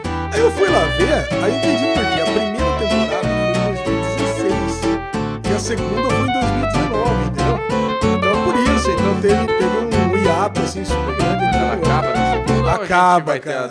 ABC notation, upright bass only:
X:1
M:4/4
L:1/8
Q:"Swing" 1/4=188
K:Dmix
V:1 name="Upright bass" clef=bass
E,,4 B,,,4 | A,,,4 E,,4 | D,,4 B,,,4 | A,,,4 E,,,4 |
A,,,2 G,,,2 A,,,2 ^G,,, z | G,,,2 A,,,2 B,,,2 C,, z | D,, z F,,2 E,, z D,,2 | F,,2 E,, z D,,2 F,,2 |
G,,2 E,,2 D,,2 B,,,2 | D,,2 C,, z B,,,2 C,,2 |]